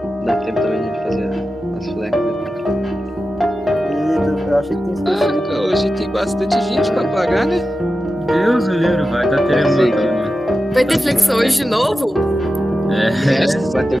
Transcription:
0.00 1.06 C2 medium
0.00 0.46 G3 medium
0.00 0.20 D#4 soft
0.00 0.26 G4 medium
0.00 0.30 D#5 medium
0.29 0.73 D#4 medium
0.29 0.54 G#4 medium
0.29 0.56 F5 medium
0.56 0.99 D#3 soft
0.56 1.05 G4 medium
0.56 1.09 D#5 medium
0.83 1.07 D#4 soft
1.08 2.62 C2 medium
1.08 1.34 D#4 medium
1.08 1.86 A#4 medium
1.36 1.77 D#4 soft
1.63 2.03 F3 soft
1.87 2.29 D#4 medium
2.13 2.56 D#3 medium
2.13 2.63 F4 medium
2.13 2.65 D5 loud
2.42 2.67 D#4 medium
2.66 4.16 C2 medium
2.66 3.39 G4 medium
2.66 3.43 D#5 medium
2.91 3.32 D#4 soft
3.17 3.58 G3 soft
3.41 3.83 D#4 medium
3.41 3.66 G#4 medium
3.41 3.67 F5 medium
3.67 4.09 D#3 medium
3.67 4.16 G4 medium
3.67 4.19 D#5 loud
3.94 4.19 D#4 medium
4.16 5.69 C2 medium
4.16 4.42 D4 medium
4.16 4.95 A#4 medium
4.44 4.85 D4 medium
4.71 5.12 G3 medium
4.97 5.38 D4 medium
5.21 5.64 D#3 medium
5.21 5.70 G4 medium
5.21 5.73 D5 loud
5.49 5.74 D4 medium
5.72 7.24 C2 medium
5.72 6.47 G4 medium
5.72 6.51 D#5 loud
6.00 6.41 D#4 medium
6.26 6.67 G3 medium
6.52 6.93 D#4 medium
6.52 6.76 G#4 medium
6.52 6.77 F5 loud
6.77 7.18 D#3 medium
6.77 7.25 G4 medium
6.77 7.28 D#5 loud
7.04 7.28 D#4 medium
7.27 8.80 C2 medium
7.27 7.54 D#4 medium
7.27 8.04 A#4 loud
7.56 7.95 D#4 medium
7.80 8.20 F3 medium
8.05 8.29 D#4 medium
8.28 8.73 D#3 medium
8.28 8.57 D#4 medium
8.28 8.82 A#4 loud
8.59 8.83 D#4 medium
8.84 10.46 C2 medium
8.84 9.10 D#4 medium
8.84 9.24 C5 loud
9.11 9.55 D#4 medium
9.23 9.37 G4 medium
9.23 9.37 D#5 loud
9.37 9.82 G3 medium
9.37 9.51 F4 medium
9.37 9.51 D5 loud
9.53 9.66 G4 medium
9.53 9.66 D#5 loud
9.65 9.92 D#4 medium
9.65 9.91 F4 medium
9.65 9.92 D5 loud
9.92 10.37 D#3 medium
9.92 10.20 D#4 medium
9.92 10.48 C5 loud
10.22 10.49 D#4 medium
10.48 12.13 C2 medium
10.48 11.86 G4 medium
10.48 11.89 D#5 medium
10.78 11.23 D4 soft
11.07 11.51 G3 soft
11.33 11.78 D4 medium
11.61 12.06 D#3 soft
11.90 12.17 D4 soft
12.16 13.72 D#1 medium
12.16 13.72 D#2 medium
12.16 13.75 G4 medium
12.31 12.52 G3 medium
12.44 12.65 D#3 medium
12.58 12.79 G3 medium
12.72 12.92 D#3 medium
12.85 13.05 G3 medium
12.98 13.18 D#3 medium
13.13 13.32 G3 medium
13.26 13.46 A#3 medium
13.38 13.58 G3 medium
13.50 13.71 A#3 medium
13.63 13.76 D#4 medium
13.75 13.99 D2 medium
13.75 13.99 A4 medium
13.91 13.99 C4 medium

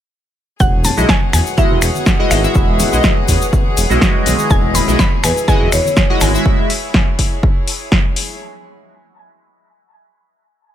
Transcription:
0.60 0.90 E1 loud
0.60 6.42 F#4 medium
0.60 6.42 G#4 medium
0.60 8.41 G#4 medium
0.60 6.42 B4 medium
0.60 0.83 F#5 loud
0.60 6.42 D#6 medium
0.60 kick loud
0.60 shaker soft
0.67 8.41 C#5 medium
0.84 1.07 A5 loud
0.84 open hi-hat loud
0.84 high conga medium
0.84 low conga loud
0.84 shaker medium
0.97 1.05 B1 medium
0.97 1.10 G#3 medium
0.97 1.10 E4 medium
0.97 1.10 F#4 medium
0.97 1.10 D#5 medium
0.97 shaker medium
1.09 4.78 F#5 medium
1.09 1.32 G#5 loud
1.09 kick loud
1.09 snare loud
1.09 shaker soft
1.21 high conga medium
1.33 1.41 E2 medium
1.33 1.58 G#5 loud
1.33 finger snap medium
1.33 open hi-hat loud
1.33 low conga medium
1.33 shaker medium
1.46 shaker medium
1.57 1.79 G#3 loud
1.57 1.79 E4 medium
1.57 1.79 F#4 medium
1.57 1.79 D#5 loud
1.57 2.30 E5 medium
1.57 kick loud
1.57 high conga loud
1.57 shaker soft
1.71 1.78 E1 medium
1.82 1.90 E1 medium
1.82 finger snap medium
1.82 open hi-hat loud
1.82 shaker medium
1.95 high conga medium
1.95 shaker soft
2.06 kick loud
2.06 snare loud
2.06 shaker soft
2.19 2.40 G#3 medium
2.19 2.40 E4 medium
2.19 2.40 F#4 medium
2.19 2.40 D#5 loud
2.31 2.46 G#1 loud
2.31 3.25 E5 medium
2.31 finger snap medium
2.31 open hi-hat loud
2.31 high conga medium
2.31 shaker medium
2.43 2.89 G#3 medium
2.43 2.89 E4 medium
2.43 2.90 F#4 medium
2.43 2.90 E5 medium
2.43 shaker medium
2.55 2.85 E1 loud
2.55 kick loud
2.55 shaker soft
2.80 open hi-hat loud
2.80 high conga loud
2.80 low conga medium
2.80 shaker loud
2.92 3.00 B1 medium
2.92 3.13 G#3 medium
2.92 3.13 E4 medium
2.92 3.14 F#4 medium
2.92 3.14 D#5 medium
2.92 shaker medium
3.04 kick loud
3.04 snare loud
3.04 shaker soft
3.17 high conga medium
3.28 3.36 E2 medium
3.28 kick medium
3.28 open hi-hat loud
3.28 low conga medium
3.28 shaker medium
3.42 shaker medium
3.53 kick loud
3.53 high conga medium
3.53 shaker soft
3.77 3.85 E1 medium
3.77 open hi-hat loud
3.77 shaker medium
3.89 3.97 B1 loud
3.89 4.84 G#3 medium
3.89 4.85 E4 medium
3.89 4.85 F#4 medium
3.89 4.85 D#5 medium
3.89 high conga medium
3.89 shaker soft
4.01 kick loud
4.01 snare loud
4.01 shaker soft
4.26 4.34 B1 medium
4.26 open hi-hat loud
4.26 high conga loud
4.26 shaker loud
4.39 shaker medium
4.50 4.80 E1 loud
4.50 4.76 G#5 loud
4.50 kick loud
4.50 shaker soft
4.64 8.41 E4 medium
4.74 4.98 B5 loud
4.74 open hi-hat loud
4.74 high conga medium
4.74 low conga loud
4.74 shaker medium
4.87 4.95 B1 medium
4.87 5.00 G#3 medium
4.87 5.00 E4 medium
4.87 5.00 F#4 medium
4.87 5.00 D#5 medium
4.87 shaker medium
4.99 5.24 B5 loud
4.99 kick loud
4.99 snare loud
4.99 shaker soft
5.12 high conga medium
5.24 5.32 E2 medium
5.24 5.38 B4 medium
5.24 5.47 G#5 loud
5.24 finger snap medium
5.24 open hi-hat loud
5.24 low conga medium
5.24 shaker medium
5.37 shaker medium
5.48 5.69 G#3 loud
5.48 5.69 E4 medium
5.48 5.69 F#4 medium
5.48 5.69 D#5 loud
5.48 6.17 G#5 loud
5.48 kick loud
5.48 high conga loud
5.48 shaker soft
5.61 5.68 E1 medium
5.72 5.80 E1 medium
5.72 5.81 C#5 medium
5.72 finger snap medium
5.72 open hi-hat loud
5.72 shaker medium
5.85 5.93 C#5 medium
5.85 high conga medium
5.85 shaker medium
5.97 kick loud
5.97 snare loud
5.97 shaker soft
6.09 6.30 G#3 medium
6.09 6.30 E4 medium
6.09 6.30 F#4 medium
6.09 6.30 D#5 loud
6.21 6.37 G#1 loud
6.21 6.44 G#5 medium
6.21 finger snap medium
6.21 open hi-hat loud
6.21 high conga loud
6.21 shaker loud
6.34 6.70 G#3 medium
6.34 6.70 E4 medium
6.34 6.70 F#4 medium
6.34 6.70 E5 medium
6.34 shaker medium
6.46 kick loud
6.70 open hi-hat loud
6.94 kick loud
6.94 snare loud
7.19 kick medium
7.19 open hi-hat loud
7.43 kick loud
7.68 open hi-hat loud
7.92 kick loud
7.92 snare loud
8.16 open hi-hat loud

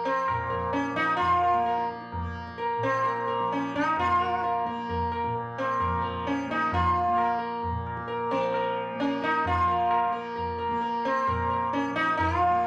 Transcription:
0.00 0.29 A#2 medium
0.00 0.92 F3 medium
0.00 1.53 A#3 medium
0.05 0.70 C4 medium
0.28 2.76 A#2 medium
0.28 tabla na medium
0.28 tabla ge medium
0.50 0.72 A#4 soft
0.50 tabla ge soft
0.73 0.96 C#4 medium
0.73 tabla te medium
0.85 tabla te soft
0.92 3.40 F3 medium
0.96 1.16 D#4 medium
0.96 tabla ke medium
1.08 tabla te medium
1.17 1.84 F4 loud
1.17 tabla tin medium
1.17 tabla ge medium
1.43 1.65 A#4 soft
1.53 2.15 A#3 medium
1.66 1.88 A#4 soft
1.66 tabla te medium
1.78 tabla te medium
1.89 tabla ke medium
2.01 tabla te soft
2.12 4.00 A#3 medium
2.12 tabla tin medium
2.12 tabla ge medium
2.35 tabla na soft
2.47 tabla ke medium
2.58 2.80 A#4 soft
2.58 tabla tin medium
2.77 5.25 A#2 medium
2.83 3.52 C4 medium
3.04 3.26 A#4 soft
3.04 tabla te medium
3.17 tabla te medium
3.27 3.49 A#4 soft
3.27 tabla ke medium
3.40 5.86 F3 medium
3.40 tabla te medium
3.51 3.75 C#4 medium
3.51 tabla te medium
3.63 tabla te soft
3.74 3.98 D#4 medium
3.74 tabla ke medium
3.85 tabla te medium
3.97 4.64 A#3 soft
3.97 4.63 F4 medium
3.97 tabla tin medium
3.97 tabla ge medium
4.21 4.42 A#4 soft
4.42 4.65 A#4 soft
4.42 tabla te medium
4.54 tabla te medium
4.64 6.46 A#3 medium
4.64 4.87 A#4 soft
4.64 tabla ke soft
4.78 tabla te soft
4.89 5.10 A#4 soft
4.89 tabla tin medium
4.89 tabla ge medium
5.12 5.33 A#4 soft
5.12 tabla na medium
5.24 7.69 A#2 medium
5.24 tabla ke soft
5.35 tabla tin medium
5.58 6.26 C4 medium
5.58 tabla na medium
5.80 6.01 A#4 soft
5.80 tabla na medium
5.80 tabla ge medium
5.87 8.31 F3 medium
6.02 6.24 A#4 soft
6.02 tabla ge soft
6.25 6.50 C#4 medium
6.25 tabla te medium
6.38 tabla te soft
6.46 7.08 A#3 medium
6.46 tabla ke medium
6.51 6.71 D#4 medium
6.61 tabla te medium
6.72 7.37 F4 medium
6.72 tabla tin medium
6.72 tabla ge medium
7.08 8.91 A#3 medium
7.16 7.38 A#4 soft
7.16 tabla na medium
7.39 7.61 A#4 soft
7.63 tabla tin medium
7.63 tabla ge medium
7.70 11.27 A#2 soft
7.87 tabla na medium
7.97 tabla ke medium
8.08 8.30 A#4 soft
8.08 tabla tin medium
8.31 9.45 F3 medium
8.31 8.99 C4 medium
8.31 8.53 A#4 soft
8.54 8.76 A#4 soft
8.54 tabla na medium
8.91 10.06 A#3 medium
9.00 9.24 C#4 medium
9.00 9.21 A#4 soft
9.00 tabla te medium
9.11 tabla te soft
9.22 9.47 D#4 medium
9.22 9.44 A#4 soft
9.22 tabla ke medium
9.34 tabla te medium
9.45 11.88 F3 medium
9.45 10.11 F4 medium
9.45 tabla tin medium
9.45 tabla ge medium
9.68 9.89 A#4 soft
9.90 10.11 A#4 soft
9.90 tabla na medium
10.06 10.68 A#3 medium
10.12 10.34 A#4 soft
10.36 10.57 A#4 soft
10.36 tabla tin medium
10.36 tabla ge medium
10.58 10.80 A#4 soft
10.58 tabla na medium
10.68 12.49 A#3 medium
10.68 tabla ke medium
10.81 11.03 A#4 soft
10.81 tabla tin medium
11.05 11.69 C4 medium
11.27 12.66 A#2 soft
11.27 11.49 A#4 soft
11.27 tabla na medium
11.27 tabla ge medium
11.50 11.71 A#4 soft
11.50 tabla te medium
11.73 11.95 C#4 medium
11.73 tabla te medium
11.84 12.66 F3 medium
11.84 tabla te medium
11.96 12.17 D#4 medium
11.96 tabla ke medium
12.07 tabla te medium
12.17 12.36 D#4 medium
12.17 tabla tin medium
12.17 tabla ge medium
12.36 12.66 F4 medium
12.50 12.66 A#3 medium

